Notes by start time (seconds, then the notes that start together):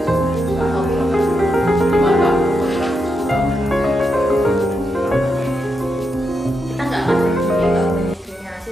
Already playing: G2 A#3 D#4 F4 G4 G#4 A#4 C5 D5
0.07 E2 C5
0.20 C4
0.34 A#3
0.48 G4
0.61 C4 A#4
0.75 G4
0.89 A#3
1.00 C4
1.14 G4 G#4
1.28 F4
1.39 G4
1.53 C4 A#4
1.63 F2
1.67 G#4
1.80 C4 A#4
1.93 G#3 G#4
2.07 F4 G4
2.19 C4 F4
2.33 F4
2.48 G#3
2.61 C4
2.75 F4
2.89 D#4
3.04 F4
3.19 C4
3.29 C#2 F5
3.45 C#4
3.58 G#3
3.71 F4 C#5
3.84 C#4 D#5
4.00 F4 C#5
4.13 G#3 C5
4.30 C#4 G#4
4.45 G2 A#4
4.60 G4
4.78 C#4
4.95 F4 C5
5.12 C3 C#5
5.30 F4
5.47 C4
5.63 G#4
5.80 F4 C5
5.97 G#4
6.14 C4
6.28 F4
6.45 C3
6.62 E4
6.79 C4
6.95 G4
7.06 F2 F3 G#3 C4 F4 A#4
7.36 C5
7.50 D#5
7.60 F2 F3 G#3 C4 G#4 C5 F5